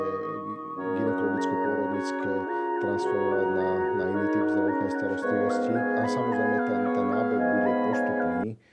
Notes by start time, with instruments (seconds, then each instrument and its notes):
Already playing: bassoon D#3, french horn D#4, clarinet A#4, oboe D#5, flute C#6
0.77 bassoon F#2, french horn C#4, clarinet A#4, oboe C#5, flute A#5
1.07 oboe F#5
1.35 clarinet G#4, oboe A#5
1.65 oboe F#5
1.90 clarinet F#4, oboe C#5
2.21 oboe F#5
2.47 french horn F4, clarinet G#4, oboe A#5
2.77 oboe F#5
3.02 bassoon C#2, french horn F#4, oboe C#5
3.32 oboe F#5
3.60 oboe A#5
3.88 oboe F#5
4.14 french horn D#4, clarinet A#4, oboe C#5
4.42 oboe F#5
4.68 french horn C#4, oboe A#5
4.95 oboe F#5
5.22 bassoon G#2, french horn B3, clarinet B4, oboe C#5, flute F5
5.50 oboe F5
5.76 clarinet G#4, oboe G#5
6.04 oboe B5
6.32 oboe G#5
6.59 oboe F5
6.86 oboe C#5
7.12 oboe F5
7.39 bassoon G#2, clarinet D#5, oboe G#5
7.66 oboe B5
7.93 clarinet C#5, oboe G#5
8.20 oboe F5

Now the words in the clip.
ginekologicko-pôrodnické transformovať na, na iný typ zdravotnej starostlivosti. A samozrejme ten, ten nábeh bude postupný,